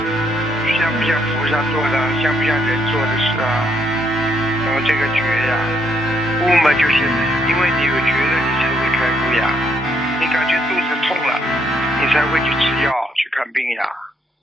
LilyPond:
<<
  \new Staff \with { instrumentName = "Pipe organ" } { \time 4/4 \key a \minor \tempo 4 = 74 b'16 c''16 d''16 c''16 b'4 e''4 d''16 f''16 e''16 f''16 | e''4. d''8 c''8 b'8 c''4 | e''4 e''8. g''16 a''8 e''4 f''16 g''16 | f''8 g''16 e''16 f''4 e''16 g''16 f''8 e''4 | }
  \new Staff \with { instrumentName = "Pipe organ" } { \time 4/4 \key a \minor <a,, a, gis d' e'>1 | <a,, a, a c' e'>1 | <c, c a c' e'>1 | <d b d'>2 <c, c a c' e'>2 | }
>>